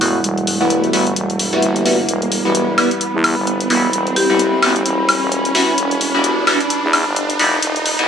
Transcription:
0.00 0.22 E1 medium
0.00 8.08 G3 medium
0.00 0.18 G3 medium
0.00 0.18 B3 medium
0.00 8.08 E4 medium
0.00 0.18 E4 medium
0.00 0.18 F#4 medium
0.00 2.07 F#5 medium
0.00 open hi-hat medium
0.00 riser medium
0.24 0.58 E1 medium
0.24 closed hi-hat medium
0.38 closed hi-hat soft
0.47 open hi-hat loud
0.60 0.92 E1 loud
0.60 0.91 G3 medium
0.60 0.91 B3 medium
0.60 0.91 E4 medium
0.60 0.91 F#4 medium
0.70 closed hi-hat medium
0.84 closed hi-hat soft
0.93 1.15 G1 loud
0.93 1.04 G3 loud
0.93 1.04 B3 medium
0.93 1.04 E4 medium
0.93 1.04 F#4 loud
0.93 open hi-hat medium
1.07 closed hi-hat soft
1.16 1.61 E1 medium
1.16 closed hi-hat medium
1.30 closed hi-hat soft
1.39 open hi-hat loud
1.53 1.83 G3 medium
1.53 1.83 B3 medium
1.53 1.83 E4 medium
1.53 1.83 F#4 medium
1.53 closed hi-hat soft
1.62 2.07 G1 medium
1.62 closed hi-hat medium
1.76 closed hi-hat soft
1.86 1.97 G3 medium
1.86 1.97 B3 medium
1.86 1.97 E4 medium
1.86 1.97 F#4 medium
1.86 open hi-hat medium
2.09 2.43 E1 medium
2.09 8.08 B5 medium
2.09 closed hi-hat medium
2.22 closed hi-hat soft
2.32 open hi-hat loud
2.45 2.89 E1 medium
2.45 2.76 G3 medium
2.45 2.76 B3 medium
2.45 2.76 E4 medium
2.45 2.76 F#4 medium
2.55 closed hi-hat medium
2.78 2.89 G3 loud
2.78 2.89 B3 medium
2.78 2.89 E4 medium
2.78 2.89 F#4 loud
2.78 open hi-hat medium
2.78 high woodblock medium
2.91 closed hi-hat soft
3.01 closed hi-hat medium
3.14 3.35 E2 loud
3.24 open hi-hat loud
3.24 high woodblock medium
3.37 3.69 G1 medium
3.47 closed hi-hat medium
3.60 closed hi-hat soft
3.70 3.92 E1 loud
3.70 3.87 G3 medium
3.70 3.87 B3 medium
3.70 3.87 E4 medium
3.70 3.87 F#4 medium
3.70 open hi-hat medium
3.93 4.28 E1 medium
3.93 closed hi-hat medium
4.07 closed hi-hat soft
4.16 4.25 G4 medium
4.16 open hi-hat medium
4.30 4.61 E1 loud
4.30 4.60 G3 medium
4.30 4.60 B3 medium
4.30 4.60 E4 medium
4.30 4.60 F#4 medium
4.30 4.36 G4 medium
4.39 closed hi-hat medium
4.62 4.84 G1 loud
4.62 4.74 G3 loud
4.62 4.74 B3 medium
4.62 4.74 E4 medium
4.62 4.74 F#4 loud
4.62 open hi-hat medium
4.62 high woodblock medium
4.76 closed hi-hat medium
4.86 5.20 E1 medium
4.86 closed hi-hat medium
5.09 open hi-hat loud
5.09 high woodblock medium
5.22 5.53 E1 loud
5.32 closed hi-hat medium
5.45 closed hi-hat medium
5.55 5.72 G3 medium
5.55 5.72 B3 medium
5.55 5.72 E4 medium
5.55 5.72 F#4 medium
5.55 open hi-hat medium
5.78 6.12 E1 medium
5.78 closed hi-hat medium
5.91 closed hi-hat soft
6.01 open hi-hat loud
6.14 6.58 E1 medium
6.14 6.45 G3 medium
6.14 6.45 B3 medium
6.14 6.45 E4 medium
6.14 6.45 F#4 medium
6.24 closed hi-hat medium
6.47 6.58 G3 loud
6.47 6.58 B3 medium
6.47 6.58 E4 medium
6.47 6.58 F#4 loud
6.47 open hi-hat medium
6.47 high woodblock medium
6.60 closed hi-hat medium
6.70 closed hi-hat medium
6.84 7.04 E2 loud
6.93 open hi-hat loud
6.93 high woodblock medium
7.07 7.38 G1 medium
7.16 closed hi-hat medium
7.30 closed hi-hat medium
7.39 7.61 E1 loud
7.39 7.56 G3 medium
7.39 7.56 B3 medium
7.39 7.56 E4 medium
7.39 7.56 F#4 loud
7.39 open hi-hat medium
7.62 7.97 E1 loud
7.62 closed hi-hat medium
7.76 closed hi-hat soft
7.86 open hi-hat loud
7.99 8.08 E1 loud
7.99 8.08 G3 medium
7.99 8.08 B3 medium
7.99 8.08 E4 medium
7.99 8.08 F#4 medium
7.99 closed hi-hat soft

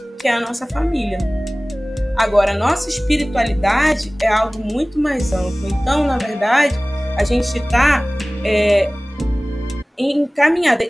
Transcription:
0.00 0.65 G3 medium
0.00 0.65 A#3 medium
0.00 0.66 D4 medium
0.00 0.66 F4 medium
0.00 0.21 A#4 medium
0.00 0.66 A#4 medium
0.20 0.36 D5 medium
0.20 finger snap loud
0.20 closed hi-hat medium
0.46 closed hi-hat medium
0.70 1.18 G1 loud
0.70 1.23 F5 loud
0.70 kick medium
0.70 closed hi-hat medium
1.18 1.94 F1 loud
1.18 3.15 G3 medium
1.18 3.15 C4 medium
1.18 3.16 D#4 medium
1.18 3.16 F4 medium
1.18 1.73 D#5 loud
1.18 kick loud
1.18 closed hi-hat medium
1.47 closed hi-hat medium
1.70 2.50 C5 medium
1.70 closed hi-hat soft
1.97 2.49 F1 loud
1.97 kick medium
1.97 closed hi-hat soft
2.20 finger snap loud
2.20 closed hi-hat medium
2.47 2.72 F2 medium
2.47 2.73 A#4 medium
2.47 closed hi-hat medium
2.70 2.96 F1 medium
2.70 4.21 B4 medium
2.70 closed hi-hat medium
2.97 3.45 G1 medium
2.97 kick medium
2.97 closed hi-hat soft
3.18 5.15 G3 medium
3.18 5.15 B3 medium
3.18 5.16 D4 medium
3.18 5.16 F4 medium
3.18 5.17 A4 medium
3.18 closed hi-hat medium
3.47 5.16 G1 loud
3.47 kick medium
3.47 closed hi-hat medium
3.70 closed hi-hat medium
3.86 closed hi-hat medium
4.03 closed hi-hat medium
4.20 finger snap loud
4.20 closed hi-hat medium
4.37 closed hi-hat medium
4.53 closed hi-hat medium
4.70 closed hi-hat medium
5.18 5.68 C2 loud
5.18 8.15 G3 medium
5.18 8.16 A#3 medium
5.18 8.15 C4 medium
5.18 8.16 D#4 medium
5.18 9.16 A#4 medium
5.18 8.17 A#4 medium
5.18 9.16 C5 medium
5.18 9.16 D6 medium
5.18 kick loud
5.18 closed hi-hat medium
5.18 crash medium
5.70 6.18 C2 medium
5.70 6.23 G5 loud
5.70 kick medium
5.70 closed hi-hat medium
6.20 6.66 F5 loud
6.20 snare loud
6.20 closed hi-hat medium
6.65 6.73 D5 medium
6.70 7.18 C2 loud
6.70 7.73 D#5 loud
6.70 closed hi-hat medium
7.20 7.68 C2 loud
7.20 kick medium
7.20 closed hi-hat medium
7.70 8.49 C2 loud
7.70 7.98 D5 medium
7.70 kick medium
7.70 closed hi-hat medium
7.98 8.67 C5 medium
8.19 9.19 G3 soft
8.19 9.18 C4 soft
8.19 9.19 D4 soft
8.19 9.20 D#4 soft
8.19 9.20 A#4 medium
8.19 snare loud
8.19 closed hi-hat medium
8.47 8.85 D2 medium
8.70 closed hi-hat medium
8.84 9.18 C2 loud
9.18 9.83 A#1 loud
9.18 9.83 A#3 medium
9.18 9.83 C4 medium
9.18 9.83 D4 medium
9.18 9.83 F4 medium
9.18 9.83 A4 medium
9.18 9.83 C5 medium
9.18 9.83 D5 medium
9.18 9.83 C6 medium
9.18 kick loud
9.18 closed hi-hat medium
9.70 closed hi-hat medium

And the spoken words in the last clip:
que é a nossa família. Agora, nossa espiritualidade é algo muito mais amplo. Então, na verdade, a gente está é, encaminhada.